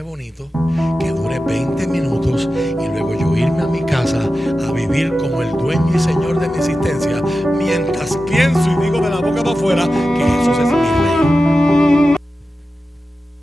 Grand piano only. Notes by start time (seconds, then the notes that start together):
0.54 E2
0.78 E4
1.00 G3
1.24 E4
1.46 C#4
1.68 G3
1.90 C#4
2.12 G3
2.33 C#4
2.55 B4
2.77 E4
3.01 G3
3.20 E2
3.41 E4
3.61 G3
3.83 E4
4.04 C#4
4.24 G3
4.46 C#4
4.68 G3
4.89 C#4
5.11 B4
5.33 E4
5.53 G3
5.74 E2
5.94 F#4
6.16 G3
6.37 F#4
6.58 D4
6.80 G3
7.01 D4
7.24 G3
7.45 D4
7.68 B4
7.88 F#4
8.11 G3
8.33 E2
8.55 F#4
8.77 G3
8.98 F#4
9.22 D4
9.46 G3
9.70 D4
9.96 G3
10.21 D4
10.47 B4
10.73 F#4
10.99 G3
11.23 E2
11.45 E4
11.69 G3
11.92 E4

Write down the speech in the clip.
bonito que dure 20 minutos y luego yo irme a mi casa a vivir como el dueño y señor de mi existencia mientras pienso y digo de la boca para afuera que Jesús es mi rey.